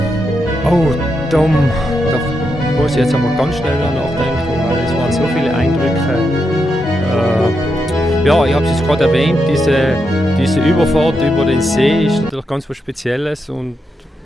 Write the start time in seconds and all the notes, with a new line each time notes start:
Already playing: G#2 D#3 F#3 B4 D#5 B5
0.09 G#1 D#4 B4
0.20 B3
0.27 G#1 A#3 B3 G#4
0.44 C#2 C#3 E3 G#3 B4 C#5 E5
0.63 C#2 G#3 B4
0.74 A#3
0.81 C#2 B3 E4 G#4
0.99 C#2 C#4 B4 C#5
1.17 B4
1.25 B3
1.34 C#2 C#4 G#4
1.52 F#1 F#2 A#3 C#5 F#5
1.70 F#1 C#3 C#5
1.78 G#3
1.87 A#3 F#4
2.06 F#1 D#3 C#5
2.24 F#1 A#4 C#5
2.41 F#1 B3 C#4 A#4
2.58 B1 B2 D3 B3 B4 D5
2.76 B1 F#3 B4
2.87 C#4
2.94 B1 B3 F#4
3.12 B1 B4
3.30 D5
3.47 B1 A#3 B3 F#4
3.64 E2 E3 G#3 B4 E5 G#5
3.82 E2 B2 B4
3.92 F#3
4.00 G#3 E4
4.18 E2 B3 B4
4.35 E2 E4 B4
4.46 A#3
4.53 E2 G#3 B3 G#4
4.70 E2 F#3 B4
4.88 E2 B2 B4
4.99 G#3
5.05 E2 A#3 E4 G#4
5.23 E2 B3 B4
5.42 E4
5.53 A#3
5.59 E2 B3 E4 G#4
5.77 F#2 C#4 A#4 C#5 F#5
5.94 C#3 A#4 C#5 F#5
6.05 D#4
6.12 C#4 E4 A#4 C#5 F#5
6.30 F#2 C#3 F#4 A#4 C#5 F#5
6.48 D#3 F#4 A#4 C#5 F#5
6.66 E3 A#3 A#4 C#5 F#5
6.84 F#2 F#3 D#4 B4 D#5 F#5
7.01 F#3 B4 D#5 F#5
7.13 G#4
7.19 D#4 F#4 B4 D#5 F#5
7.37 F#2 D#3 F#4 B4 D#5 F#5
7.55 F#4 B4 D#5 F#5
7.67 G#4
7.73 B3 F#4 B4 D#5 F#5
7.90 E2 E3 G#4 B4 E5 G#5
8.08 B2 F#3 B4 E5 G#5
8.26 G#3 E4 B4 E5 G#5
8.44 E2 E3 G#4 B4 E5 G#5
8.63 G#4 B4 E5 G#5
8.73 F#4
8.81 B3 G#4 B4 E5 G#5
8.98 E2 C#3 A#4 C#5 D#5 G#5
9.16 E3 C#5 D#5 G#5
9.27 B4
9.35 D#4 A#4 C#5 D#5 G#5
9.52 E2 D#3 G#4 C#5 D#5 G#5
9.71 E3 G#4 C#5 D#5 G#5
9.88 G#3 C#4 C#5 D#5 G#5
10.06 F#2 F#3 D#4 A#4 C#5 F#5
10.24 C#3 A#4 C#5 F#5
10.35 C#4
10.41 D#4 F#4 A#4 C#5 F#5
10.59 F#2 A#3 A#4 C#5 F#5
10.78 A#4 C#5 F#5
10.96 C#4 E4 A#4 C#5 F#5
11.13 E2 G#3 E4 B4 E5 G#5
11.32 B2 B4 E5 G#5
11.50 G#4 B4 E5 G#5
11.68 E2 G#3 B4 E5 G#5
11.87 B4 E5 G#5
12.05 E4 B4 E5 G#5
12.23 F#2 F#3 A#3 A#4 C#5 F#5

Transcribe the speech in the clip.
Oh, Tom, da muss ich jetzt aber ganz schnell wieder nachdenken, weil es waren so viele Eindrücke. Äh, ja, ich habe es jetzt gerade erwähnt, diese diese Überfahrt über den See ist natürlich ganz was Spezielles und